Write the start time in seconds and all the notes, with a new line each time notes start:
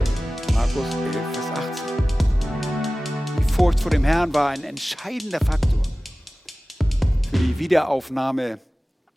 Already playing: E3 B3 E4
0.06 closed hi-hat, ride
0.16 closed hi-hat
0.38 closed hi-hat
0.43 closed hi-hat
0.48 E3 B3 G4, kick, closed hi-hat, crash
0.70 closed hi-hat
0.91 closed hi-hat
1.13 closed hi-hat
1.34 closed hi-hat
1.56 closed hi-hat
1.77 closed hi-hat
1.88 closed hi-hat
1.99 kick
2.09 closed hi-hat
2.20 D3 A3 F#4, kick, closed hi-hat
2.41 closed hi-hat
2.63 closed hi-hat
2.84 closed hi-hat
3.06 closed hi-hat
3.27 closed hi-hat
3.38 kick
3.49 closed hi-hat
3.59 kick, closed hi-hat
3.81 closed hi-hat
3.91 kick, closed hi-hat
4.13 closed hi-hat
4.34 closed hi-hat
4.56 closed hi-hat
4.77 closed hi-hat
4.99 closed hi-hat
5.20 closed hi-hat
5.31 closed hi-hat
5.41 kick
5.52 closed hi-hat
5.63 kick, closed hi-hat
5.84 closed hi-hat
6.06 closed hi-hat
6.27 closed hi-hat
6.49 closed hi-hat
6.70 closed hi-hat
6.81 kick
6.91 closed hi-hat
7.02 kick, closed hi-hat
7.24 closed hi-hat
7.34 snare, floor tom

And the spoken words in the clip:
Markus 11, Vers 18. Die Furcht vor dem Herrn war ein entscheidender Faktor für die Wiederaufnahme